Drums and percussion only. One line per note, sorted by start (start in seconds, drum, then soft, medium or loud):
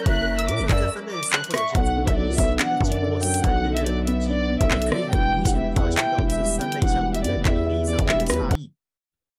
0.06 kick loud
0.06 closed hi-hat medium
0.39 closed hi-hat medium
0.48 closed hi-hat medium
0.69 kick loud
0.69 clap medium
0.69 closed hi-hat medium
1.23 closed hi-hat medium
1.33 clap loud
1.44 closed hi-hat medium
1.51 cross-stick loud
1.51 closed hi-hat medium
1.51 open hi-hat medium
1.58 closed hi-hat medium
1.75 kick loud
1.75 closed hi-hat medium
2.07 kick medium
2.07 closed hi-hat medium
2.38 kick medium
2.38 closed hi-hat medium
2.59 clap loud
2.59 closed hi-hat medium
2.81 kick medium
2.92 closed hi-hat medium
3.23 closed hi-hat medium
3.34 closed hi-hat medium
3.44 kick loud
3.44 closed hi-hat medium
3.77 closed hi-hat medium
3.86 closed hi-hat medium
4.07 closed hi-hat medium
4.61 kick loud
4.61 closed hi-hat medium
4.71 clap loud
4.82 closed hi-hat medium
4.92 cross-stick loud
5.13 kick loud
5.13 closed hi-hat medium
5.45 kick loud
5.45 closed hi-hat medium
5.76 kick loud
5.76 closed hi-hat medium
5.97 clap loud
5.97 closed hi-hat medium
6.19 kick medium
6.30 closed hi-hat medium
6.61 closed hi-hat medium
6.72 closed hi-hat medium
6.82 kick loud
6.82 closed hi-hat medium
7.14 closed hi-hat medium
7.24 closed hi-hat medium
7.45 kick medium
7.45 clap medium
7.45 closed hi-hat medium
7.99 kick medium
7.99 closed hi-hat medium
8.09 clap loud
8.20 closed hi-hat medium
8.27 cross-stick loud
8.27 closed hi-hat medium
8.27 open hi-hat medium
8.34 closed hi-hat medium
8.51 kick loud
8.51 closed hi-hat medium